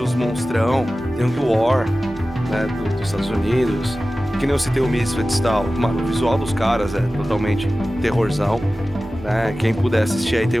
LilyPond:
<<
  \new Staff \with { instrumentName = "Synth texture" } { \time 4/4 \key e \minor \tempo 4 = 91 <d' g'>1~ | <d' g'>1~ | <d' g'>1~ | <d' g'>1 | }
  \new Staff \with { instrumentName = "Ambient pad" } { \time 4/4 \key e \minor << { g'1~ | g'1 | a'1~ | a'1 | } \\ { <e b e'>1~ | <e b e'>1~ | <e b e'>1~ | <e b e'>1 | } >> }
  \new Staff \with { instrumentName = "Synth arpeggio sound" } { \clef bass \time 4/4 \key e \minor b,16 d16 a,16 g,16 g,16 g16 e,16 b,16 d16 a,16 g,16 g,16 g16 e,16 b,16 d16 | a,16 g,16 g,16 g16 e,16 b,16 d16 a,16 g,16 g,16 g16 e,16 b,16 d16 a,16 g,16 | g,16 g16 e,16 b,16 d16 a,16 g,16 g,16 g16 e,16 b,16 d16 a,16 g,16 g,16 g16 | e,16 b,16 d16 a,16 g,16 g,16 g16 e,16 b,16 d16 a,16 g,16 g,16 g16 e,16 b,16 | }
  \new Staff \with { instrumentName = "Analog synth bass" } { \clef bass \time 4/4 \key e \minor e,,1~ | e,,1~ | e,,1~ | e,,1 | }
>>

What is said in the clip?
os monstrão. Tem o War, né, do- dos Estados Unidos. Que nem eu citei o Misfits e tal. Mano, o visual dos caras é totalmente terrorzão. Né? Quem puder assistir aí, tem